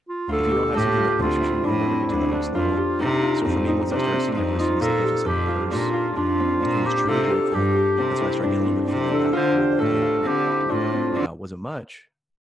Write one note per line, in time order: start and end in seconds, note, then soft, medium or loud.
0.09 0.29 F4 medium
0.28 0.47 D2 medium
0.28 0.97 F4 medium
0.28 0.78 A4 medium
0.51 2.77 G4 medium
0.74 1.12 A2 medium
0.74 1.21 G4 medium
0.74 2.94 A4 medium
0.97 1.47 F4 soft
1.19 1.57 D2 medium
1.19 1.86 C4 medium
1.19 1.63 F4 medium
1.41 2.61 E4 medium
1.64 2.02 A2 medium
1.64 2.09 D4 medium
1.64 2.29 E4 medium
1.87 3.44 C4 soft
2.10 2.47 D2 medium
2.10 2.31 D4 soft
2.32 3.73 D4 medium
2.32 2.57 D4 medium
2.55 2.74 F2 medium
2.55 3.22 F4 medium
2.55 3.02 F4 medium
2.77 5.03 G4 medium
3.00 3.37 C3 medium
3.00 3.91 D#4 medium
3.00 5.19 A4 medium
3.23 4.81 F4 medium
3.45 3.83 F2 medium
3.45 4.12 C4 medium
3.67 3.97 D#4 medium
3.90 4.28 C3 medium
3.90 4.43 D4 medium
4.13 6.40 C4 medium
4.35 4.73 F2 medium
4.35 4.59 D#4 medium
4.59 5.77 D#4 medium
4.59 4.83 F4 medium
4.80 4.99 A#2 medium
4.80 5.48 F4 medium
4.80 5.27 A4 medium
5.04 7.30 G4 medium
5.25 5.63 F2 medium
5.25 5.65 G4 medium
5.25 7.46 A4 medium
5.48 5.93 F4 medium
5.65 5.74 G4 soft
5.71 6.08 A#2 medium
5.71 6.16 D4 medium
5.71 6.16 F4 medium
5.94 7.08 F4 medium
6.16 6.54 F2 medium
6.16 6.62 D4 medium
6.16 6.88 F4 medium
6.40 7.98 C4 medium
6.61 6.99 A#2 medium
6.61 6.85 D4 medium
6.85 8.43 D4 medium
6.85 7.10 G4 medium
7.07 7.26 C3 medium
7.07 8.27 F4 medium
7.07 7.56 A4 medium
7.31 7.75 G4 medium
7.52 7.90 G2 medium
7.52 8.44 G4 medium
7.52 9.72 A4 medium
7.76 9.56 G4 medium
7.97 8.35 C3 medium
7.97 8.65 C4 medium
8.21 9.39 E4 medium
8.42 8.80 G2 medium
8.42 8.87 D4 medium
8.65 10.25 C4 medium
8.88 9.25 C3 medium
8.88 9.10 D4 soft
9.11 10.69 D4 medium
9.11 9.33 A4 medium
9.33 9.52 D3 medium
9.33 10.01 F4 medium
9.33 9.81 C5 medium
9.57 11.26 G4 medium
9.78 10.16 A2 medium
9.78 11.26 A4 medium
9.78 10.28 A4 medium
10.02 10.53 F4 medium
10.23 10.61 D3 medium
10.23 10.93 C4 medium
10.23 10.72 G4 medium
10.47 11.26 E4 medium
10.69 11.06 A2 medium
10.69 11.15 D4 medium
10.69 11.26 F4 medium
10.93 11.26 C4 soft
11.15 11.26 D3 medium
11.15 11.26 D4 medium